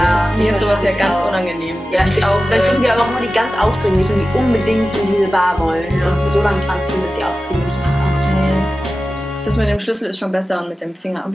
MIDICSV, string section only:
0, 0, Header, 1, 2, 480
1, 0, Start_track
1, 0, Tempo, 652174
1, 29, Time_signature, 6, 3, 24, 8
1, 7186, End_track
2, 0, Start_track
2, 0, Title_t, "String section"
2, 0, Program_c, 0, 48
2, 0, Note_on_c, 0, 70, 74
2, 0, Note_on_c, 0, 75, 64
2, 0, Note_on_c, 0, 80, 65
2, 0, Note_on_c, 0, 84, 78
2, 1436, Note_off_c, 0, 70, 0
2, 1437, Note_off_c, 0, 75, 0
2, 1437, Note_off_c, 0, 84, 0
2, 1439, Note_off_c, 0, 80, 0
2, 1471, Note_on_c, 0, 78, 71
2, 1472, Note_on_c, 0, 68, 74
2, 1472, Note_on_c, 0, 85, 83
2, 1473, Note_on_c, 0, 73, 62
2, 2896, Note_off_c, 0, 85, 0
2, 2911, Note_on_c, 0, 84, 81
2, 4321, Note_off_c, 0, 78, 0
2, 4336, Note_off_c, 0, 84, 0
2, 4352, Note_on_c, 0, 77, 64
2, 4361, Note_on_c, 0, 85, 73
2, 7186, Note_off_c, 0, 68, 0
2, 7186, Note_off_c, 0, 73, 0
2, 7186, Note_off_c, 0, 77, 0
2, 7186, Note_off_c, 0, 85, 0
2, 7186, End_track
0, 0, End_of_file